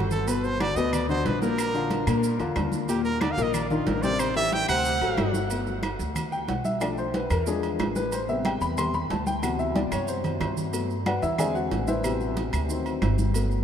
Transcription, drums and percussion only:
0.00 low conga
0.11 low conga, maracas
0.28 high conga, low agogo, maracas
0.44 high conga, maracas
0.60 high conga, low timbale, low agogo, claves, maracas
0.76 maracas
0.93 high conga, low conga, low agogo, claves, maracas
1.09 high conga, low conga, maracas
1.25 high conga, low timbale, low agogo, maracas
1.42 high conga, maracas
1.58 high conga, low agogo, claves, maracas
1.75 high conga, maracas
1.91 high conga, low timbale, low agogo, maracas
2.07 high conga, low agogo, claves, maracas
2.23 high conga, maracas
2.40 low agogo, maracas
2.56 high conga, low timbale, low agogo, claves, maracas
2.72 high conga, maracas
2.88 high conga, low agogo, maracas
3.05 high conga, maracas
3.21 high conga, low timbale, low agogo, claves, maracas
3.38 maracas
3.54 high conga, low conga, low agogo, claves, maracas
3.70 high conga, low conga, maracas
3.87 high conga, low timbale, low agogo, maracas
4.03 high conga, maracas
4.19 high conga, low agogo, claves, maracas
4.36 high conga, maracas
4.52 high conga, low timbale, low agogo, maracas
4.68 high conga, low agogo, claves, maracas
4.85 high conga, maracas
5.01 high conga, low agogo, maracas
5.17 high conga, low timbale, low agogo, claves, maracas
5.34 high conga, maracas
5.50 high conga, low agogo, maracas
5.67 high conga, maracas
5.83 high conga, low timbale, low agogo, claves, maracas
6.00 maracas
6.16 high conga, low conga, low agogo, claves, maracas
6.32 high conga, maracas
6.48 high conga, low timbale, low agogo, maracas
6.64 high conga, maracas
6.81 high conga, low agogo, claves, maracas
6.97 high conga, maracas
7.14 high conga, low timbale, low agogo, maracas
7.30 high conga, low agogo, claves, maracas
7.47 high conga, maracas
7.63 high conga, low agogo, maracas
7.79 high conga, low timbale, low agogo, claves, maracas
7.96 high conga, maracas
8.12 high conga, low agogo, maracas
8.29 high conga, maracas
8.45 high conga, low timbale, low agogo, claves, maracas
8.61 maracas
8.78 high conga, low conga, low agogo, claves, maracas
8.94 high conga, low conga, maracas
9.10 high conga, low timbale, low agogo, maracas
9.27 high conga, maracas
9.43 high conga, low agogo, claves, maracas
9.59 high conga, maracas
9.75 high conga, low timbale, low agogo, maracas
9.92 high conga, low agogo, claves, maracas
10.08 maracas
10.24 low conga, low agogo, maracas
10.40 low conga, low timbale, low agogo, claves, maracas
10.57 low conga, maracas
10.73 high conga, low agogo, maracas
10.90 high conga, maracas
11.06 high conga, low timbale, low agogo, claves, maracas
11.23 maracas
11.38 high conga, low conga, low agogo, claves, maracas
11.55 high conga, maracas
11.71 high conga, low timbale, low agogo, maracas
11.88 high conga, maracas
12.04 high conga, low agogo, claves, maracas
12.20 high conga, maracas
12.37 high conga, low timbale, low agogo, maracas
12.53 high conga, low agogo, claves, maracas
12.70 high conga, maracas
12.86 high conga, low agogo, maracas
13.02 high conga, low timbale, low agogo, claves, maracas
13.18 high conga, maracas
13.34 low agogo, maracas
13.51 high conga, maracas

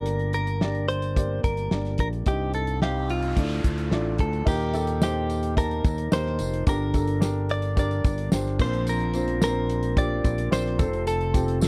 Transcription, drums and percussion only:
0.06 closed hi-hat
0.19 closed hi-hat
0.33 closed hi-hat
0.47 closed hi-hat
0.61 snare
0.75 closed hi-hat
0.89 closed hi-hat
1.02 closed hi-hat
1.16 kick, closed hi-hat
1.44 kick, closed hi-hat
1.57 closed hi-hat
1.71 snare
1.85 snare, closed hi-hat
1.98 kick, closed hi-hat
2.13 closed hi-hat
2.26 kick, closed hi-hat
2.54 closed hi-hat
2.67 closed hi-hat
2.82 snare
3.10 closed hi-hat
3.22 closed hi-hat
3.37 kick, closed hi-hat
3.64 kick, closed hi-hat
3.78 closed hi-hat
3.91 snare
4.18 kick, closed hi-hat
4.33 closed hi-hat
4.47 kick, crash, tambourine
4.60 closed hi-hat
4.74 closed hi-hat, tambourine
4.87 closed hi-hat
5.02 snare, tambourine
5.30 closed hi-hat, tambourine
5.43 closed hi-hat
5.57 kick, closed hi-hat, tambourine
5.71 closed hi-hat
5.84 kick, closed hi-hat, tambourine
5.98 closed hi-hat
6.12 snare, tambourine
6.26 snare
6.39 closed hi-hat, tambourine
6.54 closed hi-hat
6.67 kick, closed hi-hat, tambourine
6.94 kick, closed hi-hat, tambourine
7.07 closed hi-hat
7.22 snare, tambourine
7.49 closed hi-hat
7.62 closed hi-hat
7.77 kick, closed hi-hat, tambourine
7.91 closed hi-hat
8.04 kick, closed hi-hat, tambourine
8.18 closed hi-hat
8.32 snare, tambourine
8.46 snare
8.59 kick, tambourine, crash
8.73 closed hi-hat
8.87 closed hi-hat, tambourine
9.00 closed hi-hat
9.14 closed hi-hat, tambourine
9.28 closed hi-hat
9.42 snare, tambourine
9.70 closed hi-hat
9.83 closed hi-hat
9.97 kick, closed hi-hat, tambourine
10.24 kick, closed hi-hat, tambourine
10.38 closed hi-hat
10.52 snare, tambourine
10.66 snare, closed hi-hat
10.79 kick, closed hi-hat, tambourine
10.93 closed hi-hat
11.07 closed hi-hat, tambourine
11.21 closed hi-hat
11.34 kick, closed hi-hat, tambourine
11.48 closed hi-hat
11.62 snare, tambourine

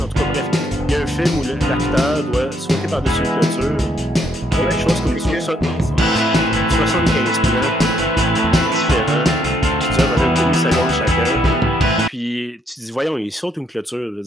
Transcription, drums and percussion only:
0.16 kick, closed hi-hat
0.34 snare, closed hi-hat
0.53 snare, closed hi-hat, tambourine
0.71 closed hi-hat
0.89 kick, closed hi-hat
1.07 closed hi-hat
1.25 snare, closed hi-hat, tambourine
1.43 closed hi-hat
1.61 kick, closed hi-hat
1.80 snare, closed hi-hat
1.97 snare, closed hi-hat, tambourine
2.15 closed hi-hat
2.33 kick, closed hi-hat
2.52 closed hi-hat
2.70 snare, closed hi-hat, tambourine
2.88 closed hi-hat
3.06 kick, closed hi-hat
3.25 closed hi-hat
3.42 snare, closed hi-hat, tambourine
3.61 closed hi-hat
3.79 kick, closed hi-hat
3.98 closed hi-hat
4.15 snare, closed hi-hat, tambourine
4.34 closed hi-hat
4.52 kick, closed hi-hat
4.71 snare, closed hi-hat
4.89 snare, closed hi-hat, tambourine
5.07 kick, closed hi-hat
5.25 kick, snare
5.62 snare
5.80 floor tom
5.98 kick, crash
6.16 closed hi-hat
6.34 snare, closed hi-hat, tambourine
6.53 closed hi-hat
6.71 kick, closed hi-hat
6.89 closed hi-hat
7.07 kick, snare, closed hi-hat, tambourine
7.26 closed hi-hat
7.44 kick, closed hi-hat
7.62 closed hi-hat
7.80 snare, closed hi-hat, tambourine
7.98 closed hi-hat
8.17 kick, closed hi-hat
8.35 closed hi-hat
8.53 kick, snare, closed hi-hat, tambourine
8.72 closed hi-hat
8.90 kick, closed hi-hat
9.08 closed hi-hat
9.26 snare, closed hi-hat, tambourine
9.44 closed hi-hat
9.63 kick, closed hi-hat
9.81 closed hi-hat
9.99 kick, snare, closed hi-hat, tambourine
10.17 kick, closed hi-hat
10.36 closed hi-hat
10.53 closed hi-hat
10.71 snare, closed hi-hat, tambourine
10.89 closed hi-hat
11.07 kick, closed hi-hat
11.25 closed hi-hat
11.44 kick, snare
11.62 floor tom
11.81 kick, crash
11.99 closed hi-hat

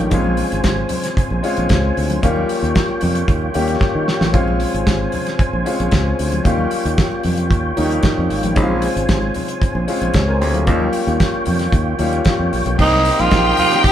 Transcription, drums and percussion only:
0.11 kick, closed hi-hat, low conga
0.24 muted conga, high conga
0.37 open hi-hat
0.52 closed hi-hat
0.64 kick, snare, closed hi-hat
0.77 muted conga
0.89 open hi-hat, high conga, low conga
1.04 snare, closed hi-hat
1.17 kick, closed hi-hat
1.30 muted conga
1.44 open hi-hat
1.57 closed hi-hat
1.69 kick, snare, closed hi-hat
1.84 muted conga
1.97 open hi-hat
2.10 closed hi-hat, high conga
2.23 kick, closed hi-hat, muted conga, low conga
2.36 muted conga, high conga
2.49 open hi-hat
2.64 closed hi-hat
2.75 kick, snare, closed hi-hat
2.89 muted conga
3.01 open hi-hat, high conga, low conga
3.15 closed hi-hat
3.28 kick, closed hi-hat
3.41 muted conga
3.54 open hi-hat
3.68 closed hi-hat
3.81 kick, snare, muted conga
4.08 snare
4.21 snare, high conga
4.34 kick, closed hi-hat, low conga
4.47 muted conga, high conga
4.60 open hi-hat
4.74 closed hi-hat
4.87 kick, snare, closed hi-hat
5.12 open hi-hat, high conga, low conga
5.26 snare, closed hi-hat
5.39 kick, closed hi-hat, muted conga
5.53 muted conga
5.66 open hi-hat
5.80 closed hi-hat
5.91 kick, snare, closed hi-hat
6.19 open hi-hat
6.32 closed hi-hat, high conga
6.45 kick, closed hi-hat, muted conga, low conga
6.58 muted conga, high conga
6.71 open hi-hat
6.86 closed hi-hat
6.98 kick, snare, closed hi-hat
7.12 muted conga
7.23 open hi-hat, high conga, low conga
7.37 closed hi-hat
7.51 kick, closed hi-hat, muted conga
7.77 open hi-hat
7.91 closed hi-hat
8.03 kick, snare, closed hi-hat, muted conga
8.30 open hi-hat
8.43 closed hi-hat, high conga
8.56 kick, closed hi-hat, muted conga, low conga
8.69 high conga
8.82 open hi-hat
8.97 closed hi-hat
9.09 kick, snare, closed hi-hat, muted conga
9.22 muted conga
9.34 open hi-hat, high conga, low conga
9.48 closed hi-hat
9.62 kick, closed hi-hat, muted conga
9.75 muted conga
9.88 open hi-hat
10.01 closed hi-hat
10.14 kick, snare, closed hi-hat, muted conga
10.28 muted conga
10.42 open hi-hat
10.54 closed hi-hat, high conga
10.67 kick, closed hi-hat, low conga
10.80 muted conga, high conga
10.93 open hi-hat
11.08 closed hi-hat
11.20 kick, snare, closed hi-hat
11.34 muted conga
11.46 open hi-hat, high conga, low conga
11.59 snare, closed hi-hat
11.72 kick, closed hi-hat, muted conga
11.99 open hi-hat, high conga
12.13 closed hi-hat
12.25 kick, snare, closed hi-hat
12.40 muted conga
12.53 open hi-hat
12.66 closed hi-hat, high conga
12.79 kick, crash, low conga
12.92 high conga
13.05 open hi-hat
13.19 closed hi-hat
13.31 kick, snare, closed hi-hat
13.46 muted conga
13.57 open hi-hat, high conga, low conga
13.71 snare, closed hi-hat
13.84 kick, closed hi-hat, muted conga

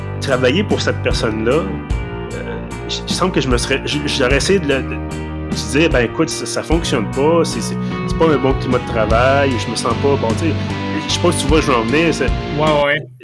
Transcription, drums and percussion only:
0.31 closed hi-hat
0.70 snare, closed hi-hat
1.11 kick, closed hi-hat
1.51 closed hi-hat
1.90 kick, closed hi-hat
2.31 closed hi-hat
2.71 closed hi-hat
3.10 snare, closed hi-hat
3.51 kick, closed hi-hat
3.91 closed hi-hat
4.30 kick, closed hi-hat
4.70 closed hi-hat
5.11 closed hi-hat
5.52 snare, closed hi-hat
5.91 kick, closed hi-hat
6.32 closed hi-hat
6.72 kick, closed hi-hat
7.13 closed hi-hat
7.52 closed hi-hat
7.92 high tom
8.11 kick
8.51 kick
8.71 snare
8.90 floor tom
9.10 kick, crash
9.51 ride
9.90 ride
10.30 snare, ride
10.70 ride
11.10 ride
11.49 kick, ride
11.88 ride
12.28 kick, ride
12.67 snare, ride

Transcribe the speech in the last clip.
travailler pour cette personne-là, il semble que je me serais, j'aurais essayé de, de, dire ben écoute ça, ça fonctionne pas c'est c'est pas un bon climat de travail je me sens pas bon tu sais je sais pas si tu vois je veux en venir ouais ouais